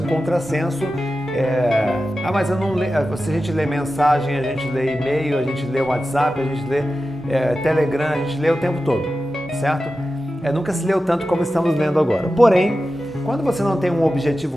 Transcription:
0.03 C#3 C#4 E4
0.08 E5
0.35 E4
0.49 C#3 E4
0.81 G4
0.93 C#3
0.98 G#4
1.28 A4
1.38 C#3
1.44 B4
1.71 C#5
1.84 G#2 C4 F#4 G#4 C5
2.17 C#5
2.30 G#2
2.34 D#5
2.62 E5
2.73 G#2
2.78 D#5
3.19 G#2 G#4
3.65 C#3 C#4 E4 C#5
3.99 A4
4.10 C#3
4.14 B4
4.44 D#5
4.54 C#3 C#5
4.87 E5
4.99 C#3 E5
5.32 D#5
5.45 C#3 C#5
5.77 C#5
5.90 C#3 C#5
6.20 B4
6.35 C#3 G#4
6.80 C#3 E4
7.24 C#3
7.56 A4
7.70 C#3 B4
8.00 C#5
8.15 C#3 B4
8.46 G#4
8.61 C#3 E4
8.90 B4
9.04 C#3 B4
9.34 C#5
9.49 C#3 D#5
9.80 E5
9.97 C#3
10.28 E4
10.42 D#3
10.72 E3
10.87 F#3
11.20 A4
11.31 F#3 B4
11.65 D#5
11.77 F#3 C#5
12.10 E5
12.23 E3
12.54 D#3 F#5
12.68 C#3 C#4 G#4 B4
12.99 B4
13.14 C#3 G#4
13.46 B4
13.59 C#3
13.92 G#4
14.06 C#3 B4

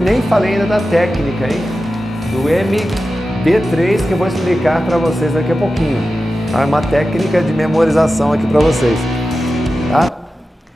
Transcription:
Already playing: B3
0.07 A1 A2 E3 A3 B3 A4, kick, open hi-hat
0.42 A1 E4
0.79 F#2 E3, open hi-hat
1.14 A1 A2 E3 A3, kick
1.49 A1 E3, snare, open hi-hat
1.85 A1 B3
2.20 E1 E4, open hi-hat
2.56 F#2 B3
2.91 B1 B2 F#3 B3 D#4 F#4, kick, open hi-hat
3.28 B1 D#4
3.63 B1 F#3, open hi-hat
3.98 A1 B2 F#3 B3, kick
4.34 F#2 F#3, snare, open hi-hat
4.70 B1 B3
4.89 snare
5.05 B1 D#4, open hi-hat
5.42 B3
5.76 A1 A2 E3 A3 B3 A4, kick, open hi-hat
6.11 A1 E4
6.47 F#2 E3, open hi-hat
6.83 A1 A2 E3 A3, kick
7.19 A1 E3, snare, open hi-hat
7.54 A1 B3
7.73 snare
7.89 E1 E4, open hi-hat
8.25 F#2 B3
8.59 B1 B2 F#3 B3 D#4 F#4, kick, crash
8.96 B1 B3, crash
9.31 E2 F#3, crash
9.66 B3, kick, crash
10.01 B1 F#3, snare, crash

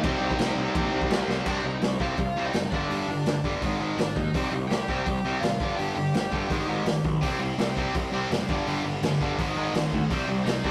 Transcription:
Already playing: D#4 D#5
0.03 C2 C3 G3 C4, kick, crash
0.20 C2
0.31 kick
0.38 C2, snare, crash
0.56 C2
0.75 A#1 C3 G3 C4, kick, crash
0.92 C2
1.02 kick
1.09 C2, snare, crash
1.28 C2, snare
1.46 C2 C3 G3 C4 D4 D5, kick, crash
1.64 C2 C3 G3 D#4 D#5
1.81 C2 C3 G3, snare, open hi-hat
2.00 C2 C3 G3 C4 F4 F5, kick
2.17 C2 C3 G3, kick, open hi-hat
2.36 C2 C3 G3 C4
2.45 D#4 D#5
2.53 F#1 C3 G3, snare, open hi-hat
2.70 G1 G2 D3 G3 D4 D5, kick
2.89 G1 G2 D3 G3, open hi-hat
3.08 G1 G2 D3
3.26 G1 G2 D3, snare, open hi-hat
3.44 G1 G2 D3 G3, kick
3.62 G#1 G#2 D#3 G#3, kick, open hi-hat
3.80 G#1 G#2 D#3 G#3
3.97 G#1 G#2 D#3 D4 D5, snare, open hi-hat
4.16 D#2 G#2 D#3 D#4 D#5, kick
4.34 C2 C3 G3 C4, kick, open hi-hat
4.49 C2 C3 G3 D#4 D#5
4.68 C2 C3 G3 G4 G5, snare, open hi-hat
4.88 C2 C3 G3 C4, kick
5.03 C2 G4 G5, kick, open hi-hat
5.07 C3 G3
5.23 C2 C3 G3 C4
5.40 G#1 C3 G3 F4 F5, open hi-hat
5.44 snare
5.60 G1 G2 D3 G3, kick
5.77 G1 G2 D3 G3 G4 G5, open hi-hat
5.95 G1 G2 D3 G4 G5
6.14 G1 G2 D3, snare, open hi-hat
6.32 G1 G2 D3 G3, kick
6.50 G#1 G#2 D#3 G#3, kick, open hi-hat
6.68 G#1 G#2 D#3 G#3
6.85 G#1 G#2 D#3, snare, open hi-hat
7.04 B1 G#2 D#3, kick
7.22 C2 C3 G3 C4, kick, open hi-hat
7.40 C2 C3 G3 C4
7.58 C2 C3 G3 C4, snare, open hi-hat
7.77 C2 C3 G3 C4, kick
7.94 C2 C3 G3 C4, kick, open hi-hat
8.12 C2 C3 G3 C4
8.30 F#1 C3 G3 C4, snare, open hi-hat
8.48 G1 G2 D3 G3, kick
8.66 G1 G2 D3 G3, open hi-hat
8.84 G1 G2 D3 G3
9.02 G1 G2 D3 G3, snare, open hi-hat
9.21 G1 G2 D3 G3, kick
9.38 G#1 G#2 D#3 G#3, kick, open hi-hat
9.56 G#1 G#2 D#3 G#3
9.74 G#1 G#2 D#3 G#3, snare, open hi-hat
9.92 D2 G#2 D#3 G#3, kick
10.10 C2 C3 G3 C4, kick, open hi-hat
10.28 C2 C3 G3 C4
10.45 C2 C3 G3 C4 D#4 D#5, snare, open hi-hat
10.64 C2 C3 G3 C4 D4 D5, kick

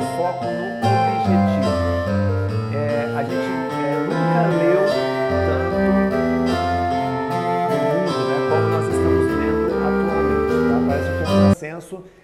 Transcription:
Already playing: F5
0.00 C3 A#4
0.23 C5
0.41 A#2 D5
0.82 A2 A3 F4 C5 G5
1.07 A#4
1.24 G2 D5 F5
1.30 C5
1.47 E5
1.62 C4 F4 A4
1.66 F2 D5
2.07 G2 C5
2.29 A#4
2.48 A2 A4
2.89 A#2 A#4
3.29 C3 A4 C5
3.70 D3 A4
3.92 A#4
4.10 E3 F4 C5
4.51 D3 D5
4.86 C4 G4 A#4
4.91 C3 G4 E5
5.30 F2 D5
5.52 C5
5.71 C2 D5
6.11 E2 E5
6.46 C4 F4 A4
6.50 F2 F4 F5
6.91 C3 A4
7.30 F3 F5
7.69 D3 E5
7.91 D5
8.06 C4 E4 G4
8.11 C3 G4 C5
8.50 A2 A#4
8.71 A4
8.90 F2 E4 G4
9.28 D2 A4
9.68 C2 G4 B4
9.73 A#4
10.08 D2 G4
10.29 A4
10.48 E2 A#4
10.88 F2 C5
11.25 G2 B3 F4 G4 D5
11.30 G2 G4

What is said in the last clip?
foco no objetivo. É, a gente é, nunca leu tanto no mundo, né, como nós estamos lendo atualmente, tá? Parece um contrassenso.